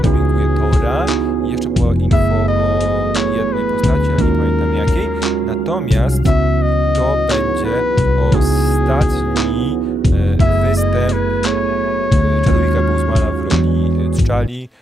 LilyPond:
<<
  \new Staff \with { instrumentName = "Flugelhorn" } { \time 6/8 \key cis \minor \tempo 4. = 58 gis'2~ gis'8 r8 | e''8 dis''4 cis''8 b'4 | ais'2~ ais'8 r8 | e''8 dis''4 cis''8 b'4 |
gis'2~ gis'8 r8 | e''8 dis''8 b'8 cis''4.~ | cis''2~ cis''8 r8 | }
  \new Staff \with { instrumentName = "Tine electric piano" } { \time 6/8 \key cis \minor <b dis' e' eis' fis'>4. <b dis' e' fis'>4. | <a b e' gis'>4. <a b e' gis'>4. | <gis cis' eis' fis'>4. <gis cis' eis' fis'>4. | <b cis' e' fis'>4. <b dis' e' gis'>4. |
<b dis' e' fis'>4. <b dis' e' gis'>4. | <a b e' fis' gis'>4. <a b e' gis' a'>4. | <gis cis' eis' fis'>4. <gis b d' fis'>4. | }
  \new Staff \with { instrumentName = "Tonewheel organ" } { \time 6/8 \key cis \minor gis'2. | b'2. | r2. | r2. |
r2. | b'2. | gis'2. | }
  \new Staff \with { instrumentName = "Tonewheel organ" } { \time 6/8 \key cis \minor <e b cis'>2. | <fis a>2. | <dis fis cis' eis''>2. | <e b cis' fis'>2.~ |
<e b cis' fis'>2. | <fis a e' gis''>2. | <dis fis cis' eis''>4. <e b d'>4. | }
  \new Staff \with { instrumentName = "Fingered electric bass" } { \clef bass \time 6/8 \key cis \minor cis,2~ cis,8 eis,,8 | fis,,2~ fis,,8 d,8 | dis,2~ dis,8 bis,,8 | cis,2~ cis,8 bis,,8 |
cis,2~ cis,8 eis,,8 | fis,,2~ fis,,8 d,8 | dis,4. e,4 gis,,8 | }
  \new DrumStaff \with { instrumentName = "Drums" } \drummode { \time 6/8 <hh bd>4 <hh bd>8 <hc hh>4 <hh bd>8 | <hh bd>4 hh8 <hc hh>4 <hh bd>8 | <hh bd>4 <hh bd>8 <hc hh>4 <hh bd>8 | <hh bd>4 hh8 <hc hh>4 <hh bd>8 |
<hh bd>4 <hh bd>8 <hc hh>4 <hh bd>8 | <hh bd>4 hh8 <hc hh>4 <hh bd>8 | <hh bd>4 <hh bd>8 <hc hh>4 <hh bd>8 | }
>>